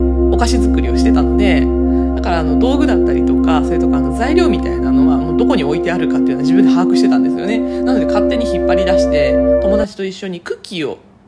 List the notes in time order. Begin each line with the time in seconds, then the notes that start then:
Already playing: C2 C4 F4 A#4 D#5
6.52 C2
6.90 D5
8.32 A#4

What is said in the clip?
お菓子作りをしてたのでだからあの道具だったりとかそれとかあの材料みたいなのはもうどこに置いてあるかっていうのは自分で把握してたんですよねなので勝手に引っ張り出して友達と一緒にクッキーを